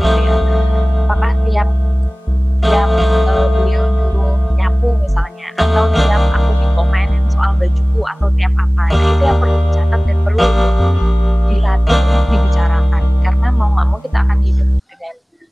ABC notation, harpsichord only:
X:1
M:4/4
L:1/8
Q:"Swing 16ths" 1/4=81
K:Cdor
V:1 name="Harpsichord"
[F,A,CE]6- [F,A,CE] [F,A,CE] | [F,A,CE]6- [F,A,CE] [F,A,CE] | [E,B,CD]8 | [E,G,B,D]4 [F,G,B,D]4 |
[E,B,CD]8 |]